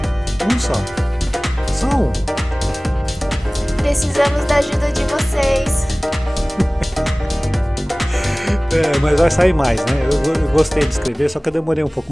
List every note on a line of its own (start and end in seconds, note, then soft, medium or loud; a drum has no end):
0.00 0.24 G1 medium
0.00 0.25 F4 medium
0.00 0.25 G4 medium
0.00 0.25 B4 medium
0.00 0.25 D5 medium
0.00 kick loud
0.00 closed hi-hat medium
0.27 0.38 G1 medium
0.27 open hi-hat loud
0.40 0.60 F4 medium
0.40 0.60 G4 medium
0.40 0.60 B4 medium
0.40 0.60 F5 medium
0.40 clap soft
0.40 closed hi-hat medium
0.51 kick loud
0.51 clap loud
0.51 closed hi-hat medium
0.64 0.95 F4 medium
0.64 0.95 G4 medium
0.64 0.95 B4 medium
0.64 0.95 D5 medium
0.74 0.85 G1 medium
0.74 open hi-hat loud
0.87 closed hi-hat soft
0.97 1.19 F4 medium
0.97 1.19 G4 medium
0.97 1.19 B4 medium
0.97 1.19 D5 medium
0.97 kick loud
0.97 closed hi-hat medium
1.21 1.32 G1 medium
1.21 open hi-hat loud
1.34 1.46 F4 medium
1.34 1.46 G4 medium
1.34 1.46 B4 medium
1.34 1.46 F5 medium
1.34 clap soft
1.34 closed hi-hat medium
1.44 kick loud
1.44 clap loud
1.44 closed hi-hat medium
1.57 1.89 D#4 medium
1.57 1.89 G4 medium
1.57 1.89 A#4 medium
1.57 1.89 C5 medium
1.68 1.78 G1 loud
1.68 open hi-hat loud
1.81 1.89 G1 loud
1.81 closed hi-hat medium
1.91 2.11 G1 medium
1.91 2.13 D#4 medium
1.91 2.13 G4 medium
1.91 2.13 A#4 medium
1.91 2.13 C5 medium
1.91 kick loud
1.91 closed hi-hat medium
2.15 2.25 G1 medium
2.15 open hi-hat loud
2.27 2.48 D#4 medium
2.27 2.48 G4 medium
2.27 2.48 A#4 medium
2.27 2.48 D5 medium
2.27 closed hi-hat soft
2.38 kick loud
2.38 clap loud
2.38 closed hi-hat medium
2.51 2.82 D#4 medium
2.51 2.82 G4 medium
2.51 2.82 A#4 medium
2.51 2.82 C5 medium
2.61 2.72 G1 medium
2.61 open hi-hat loud
2.74 closed hi-hat soft
2.85 3.18 G1 medium
2.85 3.07 D#4 medium
2.85 3.07 G4 medium
2.85 3.07 A#4 medium
2.85 3.07 C5 medium
2.85 kick loud
2.85 closed hi-hat medium
3.08 open hi-hat loud
3.21 3.52 G1 loud
3.21 3.34 D#4 medium
3.21 3.34 G4 medium
3.21 3.34 A#4 medium
3.21 3.34 D5 medium
3.21 closed hi-hat soft
3.32 kick loud
3.32 clap loud
3.32 closed hi-hat medium
3.45 3.76 D#4 medium
3.45 3.76 F4 medium
3.45 3.76 G#4 medium
3.45 3.76 C5 medium
3.55 3.66 F1 medium
3.55 open hi-hat loud
3.68 3.99 F1 medium
3.68 closed hi-hat soft
3.79 4.00 D#4 medium
3.79 4.00 F4 medium
3.79 4.00 G#4 medium
3.79 4.00 C5 medium
3.79 kick loud
3.79 closed hi-hat medium
4.02 4.13 F1 medium
4.02 open hi-hat loud
4.15 4.35 D#4 medium
4.15 4.35 F4 medium
4.15 4.35 G#4 medium
4.15 4.35 D5 medium
4.15 clap soft
4.15 closed hi-hat soft
4.25 kick loud
4.25 clap loud
4.25 closed hi-hat medium
4.38 4.70 D#4 medium
4.38 4.70 F4 medium
4.38 4.70 G#4 medium
4.38 4.70 C5 medium
4.49 4.60 F1 medium
4.49 open hi-hat loud
4.62 closed hi-hat soft
4.72 4.94 D#4 medium
4.72 4.94 F4 medium
4.72 4.94 G#4 medium
4.72 4.94 C5 medium
4.72 kick loud
4.72 closed hi-hat medium
4.96 5.07 F1 loud
4.96 5.18 D#4 medium
4.96 5.18 F4 medium
4.96 5.18 G#4 medium
4.96 5.18 C5 medium
4.96 open hi-hat loud
5.09 clap soft
5.09 closed hi-hat soft
5.19 kick loud
5.19 clap loud
5.19 closed hi-hat medium
5.32 5.64 D#4 medium
5.32 5.64 F4 medium
5.32 5.64 G#4 medium
5.32 5.64 D#5 medium
5.43 5.63 D#1 loud
5.43 open hi-hat loud
5.56 closed hi-hat soft
5.66 5.86 D#1 medium
5.66 5.88 D#4 medium
5.66 5.88 G4 medium
5.66 5.88 A#4 medium
5.66 5.88 D5 medium
5.66 kick loud
5.66 closed hi-hat medium
5.89 6.00 D#1 medium
5.89 open hi-hat medium
6.03 6.23 D#4 medium
6.03 6.23 G4 medium
6.03 6.23 A#4 medium
6.03 6.23 D#5 medium
6.03 closed hi-hat soft
6.13 kick loud
6.13 clap loud
6.13 closed hi-hat medium
6.26 6.57 D#4 medium
6.26 6.57 G4 medium
6.26 6.57 A#4 medium
6.26 6.57 D5 medium
6.36 6.47 D#1 medium
6.36 open hi-hat loud
6.50 closed hi-hat soft
6.60 6.93 D#1 medium
6.60 6.82 D#4 medium
6.60 6.82 G4 medium
6.60 6.82 A#4 medium
6.60 6.82 D5 medium
6.60 kick loud
6.60 closed hi-hat medium
6.83 open hi-hat loud
6.96 7.27 D#1 loud
6.96 7.09 D#4 medium
6.96 7.09 G4 medium
6.96 7.09 A#4 medium
6.96 7.09 D#5 medium
6.96 closed hi-hat soft
7.07 kick loud
7.07 clap loud
7.07 closed hi-hat medium
7.20 7.51 D#4 medium
7.20 7.51 G4 medium
7.20 7.51 A#4 medium
7.20 7.51 D5 medium
7.30 7.41 D#1 medium
7.30 open hi-hat loud
7.43 7.74 G1 medium
7.43 closed hi-hat soft
7.54 7.75 F4 medium
7.54 7.75 G4 medium
7.54 7.75 B4 medium
7.54 7.75 D5 medium
7.54 kick loud
7.54 closed hi-hat medium
7.77 7.88 G1 medium
7.77 open hi-hat medium
7.90 8.10 F4 medium
7.90 8.10 G4 medium
7.90 8.10 B4 medium
7.90 8.10 F5 medium
7.90 clap soft
7.90 closed hi-hat soft
8.00 kick loud
8.00 clap loud
8.00 closed hi-hat medium
8.13 8.45 F4 medium
8.13 8.45 G4 medium
8.13 8.45 B4 medium
8.13 8.45 D5 medium
8.24 8.35 G1 medium
8.24 open hi-hat loud
8.37 closed hi-hat soft
8.47 8.69 F4 medium
8.47 8.69 G4 medium
8.47 8.69 B4 medium
8.47 8.69 D5 medium
8.47 kick loud
8.47 closed hi-hat medium
8.71 8.82 G1 medium
8.71 open hi-hat loud
8.84 8.96 F4 medium
8.84 8.96 G4 medium
8.84 8.96 B4 medium
8.84 8.96 F5 medium
8.84 clap soft
8.84 closed hi-hat medium
8.94 kick loud
8.94 clap loud
8.94 closed hi-hat medium
9.07 9.39 D#4 medium
9.07 9.39 G4 medium
9.07 9.39 A#4 medium
9.07 9.39 C5 medium
9.18 9.28 G1 loud
9.18 open hi-hat medium
9.31 9.39 G1 medium
9.31 closed hi-hat soft
9.41 9.61 G1 medium
9.41 9.63 D#4 medium
9.41 9.63 G4 medium
9.41 9.63 A#4 medium
9.41 9.63 C5 medium
9.41 kick loud
9.41 closed hi-hat medium
9.64 9.75 G1 medium
9.64 open hi-hat loud
9.77 9.98 D#4 medium
9.77 9.98 G4 medium
9.77 9.98 A#4 medium
9.77 9.98 D5 medium
9.77 closed hi-hat medium
9.88 kick loud
9.88 clap loud
9.88 closed hi-hat medium
10.01 10.32 D#4 medium
10.01 10.32 G4 medium
10.01 10.32 A#4 medium
10.01 10.32 C5 medium
10.11 10.22 G1 medium
10.11 open hi-hat loud
10.24 closed hi-hat medium
10.35 10.68 G1 loud
10.35 10.57 D#4 medium
10.35 10.57 G4 medium
10.35 10.57 A#4 medium
10.35 10.57 C5 medium
10.35 kick loud
10.35 closed hi-hat medium
10.58 open hi-hat loud
10.71 11.02 G1 loud
10.71 10.84 D#4 medium
10.71 10.84 G4 medium
10.71 10.84 A#4 medium
10.71 10.84 D5 medium
10.71 closed hi-hat medium
10.82 kick loud
10.82 clap loud
10.82 closed hi-hat medium
10.95 11.08 D#4 medium
10.95 11.08 F4 medium
10.95 11.08 G#4 medium
10.95 11.08 C5 medium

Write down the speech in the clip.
Um só. Só um. Precisamos da ajuda de vocês. É, mas vai sair mais, né? Eu, eu, gostei de escrever, só que eu demorei um pouco.